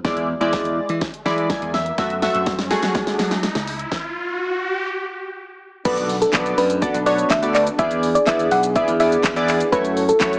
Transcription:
Already playing: riser
0.04 E2 G#3 E4 D5, kick, snare, closed hi-hat
0.17 closed hi-hat
0.41 E2 G#3 E4 D5, closed hi-hat
0.53 kick, snare, closed hi-hat
0.65 closed hi-hat
0.89 E3, closed hi-hat
1.01 kick, snare, closed hi-hat
1.14 closed hi-hat
1.25 E3 G#3 E4 D5 B5, snare
1.38 closed hi-hat
1.50 G#5, kick, snare, closed hi-hat
1.62 E2, closed hi-hat
1.74 E5, snare
1.86 closed hi-hat
1.98 F#2 A3 F#4 E5, kick, snare, closed hi-hat
2.10 closed hi-hat
2.22 A3 F#4 E5, snare, open hi-hat
2.35 F#2, closed hi-hat
2.46 kick, snare, closed hi-hat
2.59 snare, closed hi-hat
2.70 A3 F#4 G#4, snare, open hi-hat
2.83 F#3, snare, closed hi-hat
2.95 kick, snare, closed hi-hat
3.07 snare, closed hi-hat
3.19 F#3, snare, open hi-hat
3.31 snare, closed hi-hat
3.43 snare, closed hi-hat
3.55 C#2, snare, closed hi-hat
3.67 open hi-hat
3.79 closed hi-hat
3.92 kick, snare
5.85 B1 A3 B3 D4 F#4 A4 B4 D5, kick, closed hi-hat, crash, impact, shaker
5.97 closed hi-hat, shaker
6.09 open hi-hat, shaker
6.21 A4, closed hi-hat, shaker
6.33 B1 B3 F#4 A4 D5, kick, snare, clap, closed hi-hat, shaker
6.46 closed hi-hat, shaker
6.58 F#2 B4, open hi-hat, shaker
6.70 closed hi-hat, shaker
6.82 B3 F#4 A4 D5, kick, closed hi-hat, shaker
6.94 B1, closed hi-hat, shaker
7.06 B3 F#4 A4 C#5 D5, open hi-hat, shaker
7.18 closed hi-hat, shaker
7.30 D2 E5, kick, snare, clap, closed hi-hat, shaker
7.42 B3 F#4 A4 D5, closed hi-hat, shaker
7.55 D5, clap, open hi-hat, shaker
7.67 closed hi-hat, shaker
7.78 E2 E3 B3 D4 E4 G#4 D5 E5, kick, closed hi-hat, shaker
7.91 closed hi-hat, shaker
8.03 open hi-hat, shaker
8.15 D5, closed hi-hat, shaker
8.26 E2 B3 E4 G#4 D5 E5, kick, snare, clap, closed hi-hat, shaker
8.39 closed hi-hat, shaker
8.51 B1 F#5, open hi-hat, shaker
8.63 closed hi-hat, shaker
8.76 B3 E4 G#4 D5 E5, kick, closed hi-hat, shaker
8.88 E2, closed hi-hat, shaker
9.00 B3 E4 G#4 D5 E5, open hi-hat, shaker
9.12 closed hi-hat, shaker
9.23 E2, kick, snare, clap, closed hi-hat, shaker
9.36 B3 E4 G#4 D5, closed hi-hat, shaker
9.48 clap, open hi-hat, shaker
9.60 closed hi-hat, shaker
9.72 F#2 F#3 A3 E4 F#4 A4 B4 C#5, kick, closed hi-hat, shaker
9.85 closed hi-hat, shaker
9.97 open hi-hat, shaker
10.09 A4, closed hi-hat, shaker
10.20 F#2 A3 E4 F#4 C#5, kick, snare, clap, closed hi-hat, shaker
10.33 closed hi-hat, shaker

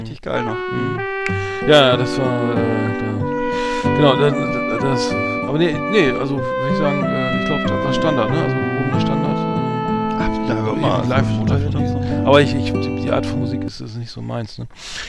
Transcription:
0.33 A4
0.49 F#4
0.98 G4
1.28 G2
1.61 B3
1.92 D3 D4 F#4
2.25 B3
2.56 G2 D4 G4
2.88 D4
3.20 D3 B4
3.52 D4
3.83 G2 D3 B3 D4 G4 B4
4.16 B3
4.23 E5
4.32 D5
4.47 D3 D4
4.79 B3 B4
5.10 G2 G4 D5
5.42 D4
5.74 D3 D5
6.06 G4
6.37 C3 C5
6.69 G3
6.86 D5
7.01 E3 C4 E5
7.33 G3
7.64 G2 E4 C5
7.96 C4
8.28 C3 G4
8.61 B2
8.93 A2 E3 A3 C4 E4 A4
9.25 A3
9.55 E3 C4
9.88 A3
10.19 E2 E4
10.83 B2
11.14 A2
11.47 G1 G2
11.79 B3
12.10 D3 D4
12.43 B3
12.74 G2 G4
13.07 D4
13.36 D3

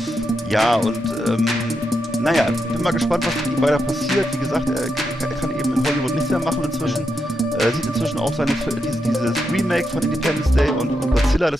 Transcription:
Already playing: D5
0.07 D#4, closed hi-hat
0.12 closed hi-hat
0.17 A#3, closed hi-hat
0.23 closed hi-hat
0.29 A#3, closed hi-hat
0.39 closed hi-hat
0.51 A#3, closed hi-hat
0.60 D#4, clap, closed hi-hat
0.73 A#3, closed hi-hat
0.82 A#3, closed hi-hat
0.95 closed hi-hat
1.04 A#3, closed hi-hat
1.07 closed hi-hat
1.10 closed hi-hat
1.14 D#4, closed hi-hat
1.17 closed hi-hat
1.26 A#3, closed hi-hat
1.38 A#3, closed hi-hat
1.48 clap, closed hi-hat
1.60 A#3, closed hi-hat
1.70 D#4, closed hi-hat
1.82 A#3, closed hi-hat
1.92 A#3, closed hi-hat
2.04 closed hi-hat
2.14 A#3, closed hi-hat
2.26 D#4, closed hi-hat
2.36 A#3, clap, closed hi-hat
2.48 A#3, closed hi-hat
2.54 closed hi-hat
2.58 closed hi-hat
2.70 A#3, closed hi-hat
2.76 closed hi-hat
2.79 D#4, closed hi-hat
2.84 closed hi-hat
2.92 A#3, closed hi-hat
3.01 A#3, closed hi-hat
3.13 closed hi-hat
3.23 A#3, clap, closed hi-hat
3.30 clap
3.35 D#4, clap, closed hi-hat
3.45 C4, closed hi-hat
3.57 C4, closed hi-hat
3.67 D5, closed hi-hat
3.79 C4, closed hi-hat
3.89 D#4, closed hi-hat
4.01 C4, closed hi-hat
4.11 C4, clap
4.23 D5, closed hi-hat
4.33 C4, closed hi-hat
4.45 D#4, closed hi-hat
4.55 C4, closed hi-hat
4.67 C4, closed hi-hat
4.77 D5, closed hi-hat
4.80 closed hi-hat
4.83 closed hi-hat
4.86 closed hi-hat
4.89 C4, closed hi-hat
4.98 D#4, clap, closed hi-hat
5.11 C4, closed hi-hat
5.20 C4, closed hi-hat
5.33 D5
5.42 C4, closed hi-hat
5.55 D#4
5.59 closed hi-hat
5.64 C4, closed hi-hat
5.76 C4, closed hi-hat
5.79 closed hi-hat
5.81 closed hi-hat
5.84 D5, clap, closed hi-hat
5.86 closed hi-hat
5.98 C4
6.08 D#4, closed hi-hat
6.20 C4, closed hi-hat
6.23 closed hi-hat
6.25 closed hi-hat
6.27 closed hi-hat
6.30 C4, closed hi-hat
6.36 closed hi-hat
6.39 closed hi-hat
6.42 D5, closed hi-hat
6.52 C4, closed hi-hat
6.64 D#4, closed hi-hat
6.74 C4, closed hi-hat
6.80 closed hi-hat
6.86 C4
6.95 D5, closed hi-hat
7.08 A#3, closed hi-hat
7.17 D#4, closed hi-hat
7.30 A#3, closed hi-hat
7.39 A#3, closed hi-hat
7.52 D5, closed hi-hat
7.61 A#3, clap, closed hi-hat
7.74 D#4, closed hi-hat
7.83 A#3, closed hi-hat
7.95 A#3, closed hi-hat
8.00 closed hi-hat
8.05 D5, closed hi-hat
8.11 closed hi-hat
8.17 A#3, closed hi-hat
8.27 D#4, closed hi-hat
8.39 A#3
8.49 A#3, clap
8.61 D5, closed hi-hat
8.71 A#3, closed hi-hat
8.83 D#4, closed hi-hat
8.93 A#3, closed hi-hat
9.05 A#3, closed hi-hat
9.14 C5, closed hi-hat
9.27 A#3, closed hi-hat
9.36 D#4, clap, closed hi-hat
9.49 A#3, closed hi-hat
9.58 A#3, closed hi-hat
9.71 C5, closed hi-hat
9.73 closed hi-hat
9.76 closed hi-hat
9.78 closed hi-hat
9.80 C5, closed hi-hat
9.83 closed hi-hat
9.87 closed hi-hat
9.89 closed hi-hat
9.93 C4, closed hi-hat
10.02 A#3, closed hi-hat
10.14 D#4, closed hi-hat
10.24 G#4, clap, closed hi-hat
10.36 C4, closed hi-hat
10.46 C2 C4 C5
10.52 closed hi-hat
10.58 D5, struck metal
10.68 C4, struck metal
10.80 closed hi-hat
10.90 C4
11.02 C4, closed hi-hat
11.12 G1 D5
11.18 clap
11.24 C4, closed hi-hat, struck metal

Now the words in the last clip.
ja und ähm, naja, bin mal gespannt, was mit ihm weiter passiert. Wie gesagt, er, er kann eben in Hollywood nichts mehr machen inzwischen. Äh, sieht inzwischen auch seine diese, dieses Remake von Independence Day und, und Godzilla, das